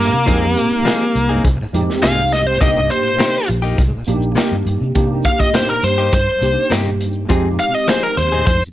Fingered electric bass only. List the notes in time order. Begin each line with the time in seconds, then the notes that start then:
0.00 G2
0.13 C3
0.27 F2
1.15 C2
1.45 C2
1.73 F2
2.03 C2
2.61 C2
3.49 A#1
3.78 C2
4.08 A#1
4.52 G2
4.66 G2
4.81 C3
4.95 C3
5.83 G2
6.13 G2
6.41 C2
6.71 G2
7.30 F2
8.17 D#2
8.47 F2